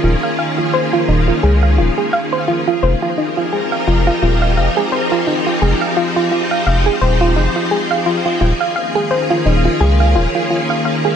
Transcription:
0.00 0.16 D#1 loud
0.00 2.79 D#3 medium
0.00 2.79 A#3 medium
0.00 2.79 C#4 medium
0.00 2.79 F4 medium
0.00 0.10 F4 medium
0.00 2.79 G#4 medium
0.23 0.32 F5 medium
0.39 0.54 F5 medium
0.58 0.71 F4 medium
0.73 0.84 C5 loud
0.93 1.01 F4 loud
1.08 1.31 D#1 medium
1.08 1.15 D#4 medium
1.28 1.33 F4 medium
1.43 1.80 C#2 loud
1.43 1.54 G#4 medium
1.63 1.71 F5 medium
1.78 1.90 D#1 loud
1.78 1.89 F4 loud
1.98 2.06 G#4 medium
2.13 2.29 F5 loud
2.33 2.45 C5 loud
2.48 2.54 F4 loud
2.67 2.72 F4 loud
2.83 2.95 F1 loud
2.83 8.37 F3 medium
2.83 8.37 C4 medium
2.83 8.37 D#4 medium
2.83 8.37 G4 medium
2.83 11.15 G#4 medium
2.83 5.59 A#4 medium
2.83 2.93 C5 loud
3.02 3.11 F4 loud
3.18 3.24 D#4 medium
3.37 3.42 F4 medium
3.53 3.63 G#4 medium
3.72 3.80 F5 medium
3.87 4.10 F1 medium
3.87 3.98 F4 loud
4.07 4.19 F4 loud
4.22 4.59 D#1 loud
4.22 4.29 F4 medium
4.42 4.50 F5 medium
4.57 4.69 F1 loud
4.57 4.73 F5 medium
4.77 4.82 G#4 loud
4.92 5.03 C5 loud
5.12 5.20 F4 loud
5.27 5.33 D#4 medium
5.46 5.51 F4 medium
5.62 5.74 F1 loud
5.62 5.72 G#4 medium
5.62 8.38 C5 medium
5.81 5.90 F5 medium
5.97 6.07 F4 loud
6.16 6.29 F4 loud
6.32 6.38 F4 medium
6.51 6.59 F5 medium
6.66 6.89 F1 medium
6.66 6.82 F5 medium
6.86 6.91 G#4 loud
7.01 7.38 D#1 loud
7.01 7.12 C5 loud
7.21 7.29 F4 loud
7.36 7.48 F1 loud
7.36 7.43 D#4 medium
7.56 7.61 F4 medium
7.71 7.82 G#4 medium
7.91 7.99 F5 medium
8.06 8.17 F4 loud
8.26 8.38 F4 loud
8.41 8.53 D#1 loud
8.41 11.15 D#3 medium
8.41 11.15 A#3 medium
8.41 11.15 C#4 medium
8.41 8.47 F4 medium
8.41 11.15 F4 medium
8.60 8.69 F5 medium
8.76 8.92 F5 medium
8.95 9.00 G#4 loud
9.11 9.21 C5 medium
9.30 9.38 F4 loud
9.46 9.68 D#1 medium
9.46 9.52 D#4 medium
9.65 9.70 F4 medium
9.80 10.17 C#2 loud
9.80 9.91 G#4 medium
10.00 10.08 F5 medium
10.15 10.27 D#1 loud
10.15 10.26 F4 loud
10.35 10.47 F4 medium
10.50 10.57 F4 medium
10.70 10.78 F5 medium
10.85 11.01 F5 medium
11.05 11.10 G#4 loud

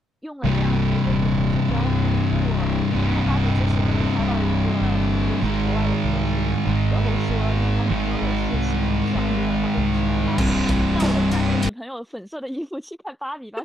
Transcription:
0.44 0.93 C1 loud
0.44 1.67 C2 medium
0.44 1.67 G2 medium
0.44 1.70 C3 medium
1.06 1.55 D#1 medium
1.67 2.17 C1 medium
1.67 2.90 C2 medium
1.67 2.92 G2 medium
1.67 2.92 C3 medium
2.31 2.80 C1 medium
2.92 3.18 C1 loud
2.92 4.15 C2 medium
2.92 4.16 G2 medium
2.92 4.17 C3 medium
3.26 3.49 C1 medium
3.56 4.04 D#1 medium
4.17 4.67 C1 medium
4.17 5.40 C2 medium
4.17 5.40 G2 medium
4.17 5.41 C3 medium
4.81 5.29 G1 loud
5.42 5.91 G#1 loud
5.42 6.65 G#2 medium
5.42 6.65 D#3 medium
5.42 6.68 G#3 medium
6.04 6.52 C2 medium
6.65 7.15 G#1 medium
6.65 7.88 G#2 medium
6.65 7.89 D#3 medium
6.65 7.90 G#3 medium
7.28 7.77 G#1 medium
7.89 8.14 G#1 loud
7.89 9.12 G#2 medium
7.89 9.13 D#3 medium
7.89 9.14 G#3 medium
8.21 8.46 G#1 medium
8.53 9.01 C2 medium
9.13 9.63 G#1 medium
9.13 10.37 G#2 medium
9.13 10.37 D#3 medium
9.13 10.38 G#3 medium
9.77 10.25 C2 medium
10.37 10.64 C1 loud
10.37 11.69 C2 medium
10.37 11.69 G2 medium
10.37 11.69 C3 medium
10.37 kick loud
10.37 crash loud
10.69 10.95 C1 medium
10.69 kick medium
10.69 ride medium
11.00 11.52 C1 medium
11.00 snare loud
11.00 ride medium
11.31 11.69 C2 medium
11.31 11.69 G2 medium
11.31 11.69 C3 medium
11.31 ride medium
11.62 11.69 G1 medium
11.62 ride medium

